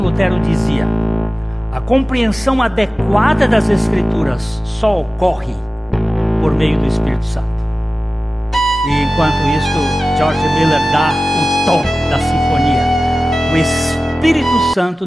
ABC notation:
X:1
M:4/4
L:1/8
Q:1/4=81
K:F#m
V:1 name="Violin"
z8 | z8 | z6 z b | a2 g f a2 g2 |
e f3 e2 z b |]
V:2 name="Fingered electric bass" clef=bass
A,,,8 | A,,,8 | A,,,8 | F,,,8 |
E,,,8 |]